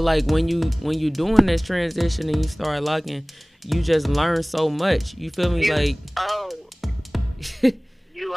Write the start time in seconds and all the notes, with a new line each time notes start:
Already playing: E1 A2
0.19 G1, closed hi-hat
0.29 kick, closed hi-hat
0.51 closed hi-hat
0.62 kick, closed hi-hat
0.72 closed hi-hat
0.93 closed hi-hat
1.15 closed hi-hat
1.36 closed hi-hat
1.48 kick
1.58 closed hi-hat
1.91 closed hi-hat
2.00 kick, closed hi-hat
2.22 closed hi-hat
2.34 kick, closed hi-hat
2.43 closed hi-hat
2.65 closed hi-hat
2.86 closed hi-hat
3.08 closed hi-hat
3.29 closed hi-hat
3.41 closed hi-hat
3.62 closed hi-hat
3.72 kick, closed hi-hat
3.93 closed hi-hat
4.05 kick, closed hi-hat
4.15 closed hi-hat
4.36 closed hi-hat
4.58 closed hi-hat
4.79 closed hi-hat
4.91 kick
5.00 closed hi-hat
5.34 closed hi-hat
5.43 kick, closed hi-hat
5.65 closed hi-hat
5.77 kick, closed hi-hat
5.86 closed hi-hat
6.08 closed hi-hat
6.29 closed hi-hat
6.51 closed hi-hat
6.72 closed hi-hat
6.84 kick, closed hi-hat
7.05 closed hi-hat
7.15 kick